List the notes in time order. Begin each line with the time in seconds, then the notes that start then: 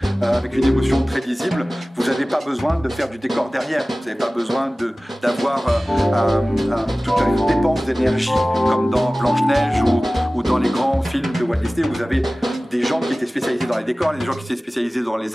0.03 G2, snare, hi-hat pedal
0.22 snare
0.32 D#2, brush sweep, snare
0.42 C#2
0.51 A#1 A#3 C#4 F4 G4
0.61 C2, snare, hi-hat pedal
0.91 D2, snare
1.11 snare
1.21 hi-hat pedal
1.40 snare
1.51 high tom
1.70 snare
1.81 hi-hat pedal
2.00 snare
2.10 snare
2.28 snare
2.40 hi-hat pedal
2.59 floor tom
2.70 kick
2.89 snare
3.00 hi-hat pedal
3.30 snare
3.60 snare, hi-hat pedal
3.78 snare
3.89 snare
4.19 snare, hi-hat pedal
4.38 snare
4.49 snare
4.78 floor tom, hi-hat pedal
4.97 floor tom
5.09 snare
5.27 snare
5.38 snare, hi-hat pedal
5.56 snare
5.67 F2, brush sweep, kick, snare, crash
5.87 A3 C4 D4 G4 A4 D5 F5 A5
5.97 G2 F4 C5 D5 F5, snare, hi-hat pedal
6.16 G4 C5 D5 G5, snare
6.26 G1, brush sweep, snare
6.47 A3 C4 D4 G4
6.56 A1, snare, hi-hat pedal
6.76 snare
6.86 B1, brush sweep, snare
6.97 snare
7.07 B4 D5 F5 B5, snare
7.16 A1 A3 B3 D4 F4, snare, hi-hat pedal
7.20 G4 G5
7.36 A4 D5 F5 A5, snare
7.46 A#1 G#3 C4 D4 F4, brush sweep, snare
7.75 D2, snare, hi-hat pedal
7.94 A3 C4 E4 G4, snare
8.05 A2, brush sweep, snare
8.27 C5 G5 A5 C6
8.35 F2 A4, snare, hi-hat pedal
8.39 C5 E5 A5
8.54 A3 C4 E4 G4 C5 G5 A5 C6, snare
8.65 G2, brush sweep, snare
8.95 C3 A#5, snare, hi-hat pedal
9.13 G#5, snare
9.25 B2 A3 C#4 D#4 F#4 A5, brush sweep, snare
9.46 G#5
9.54 A2, snare, hi-hat pedal
9.58 F#5
9.73 A3 C#4 D#4 F4 F5, kick, snare
9.85 F2 D#5, brush sweep, snare
10.03 F#5, muted upright bass stroke, snare
10.14 D#2, snare, hi-hat pedal
10.45 D2 G3 C4 D4 F4, snare
10.63 snare
10.74 snare, hi-hat pedal
10.93 kick
11.05 high tom
11.24 high tom
11.34 hi-hat pedal, high tom
11.53 kick
11.65 floor tom
11.83 floor tom
11.94 floor tom, hi-hat pedal
12.13 kick
12.24 snare
12.42 snare
12.53 hi-hat pedal
12.83 snare
13.02 snare
13.12 hi-hat pedal
13.42 snare
13.60 high tom
13.72 hi-hat pedal
14.02 floor tom
14.20 floor tom
14.31 hi-hat pedal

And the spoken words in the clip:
avec une émotion très lisible. Vous n'avez pas besoin de faire du décor derrière. Vous n'avez pas besoin de d'avoir toute une dépense d'énergie comme dans Blanche Neige ou ou dans les grands films de Walt Disney où vous avez des gens qui étaient spécialisés dans les décors, des gens qui étaient spécialisés dans les